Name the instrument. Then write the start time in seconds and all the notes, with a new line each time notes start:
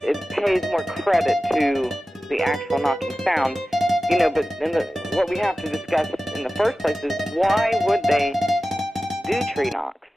nylon-string guitar
0.14 D5
0.21 D5
0.30 D5
0.46 D#5
0.55 D#5
0.63 D#5
0.78 D#5
0.87 D#5
0.96 D#5
1.13 F5
1.21 F5
1.28 F5
1.44 F5
1.52 F5
1.60 F5
1.75 D5
1.84 D5
1.91 D5
2.07 G#4
2.15 G#4
2.22 G#4
2.39 B4
2.46 B4
2.54 B4
2.70 B4
2.77 B4
2.85 B4
3.02 C5
3.10 C5
3.19 C5
3.37 C5
3.45 C5
3.55 C5
3.73 F5
3.81 F5
3.89 F5
4.03 F5
4.11 F5
4.19 F5
4.35 D#5
4.42 D#5
4.50 D#5
4.65 D#5
4.73 D#5
4.80 D#5
4.96 D5
5.05 D5
5.12 D5
5.27 C5
5.35 C5
5.43 C5
5.58 D5
5.66 D5
5.74 D5
5.88 D5
5.97 D5
6.04 D5
6.19 D5
6.27 D5
6.35 D5
6.49 D5
6.56 D5
6.65 D5
6.80 D#5
6.87 D#5
6.95 D#5
7.10 D#5
7.19 D#5
7.26 D#5
7.43 D#5
7.50 D#5
7.57 D#5
7.72 F5
7.80 F5
7.88 F5
8.04 F5
8.11 F5
8.19 F5
8.34 F5
8.41 F5
8.48 F5
8.63 G5
8.71 G5
8.79 G5
8.95 G5
9.02 G5
9.10 G5
9.24 G5
9.32 G5
9.41 G5
9.56 G#5
9.64 G#5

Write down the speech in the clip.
it pays more credit to the actual knocking sound, you know. But then the, what we have to discuss in the first place is why would they do tree knocks?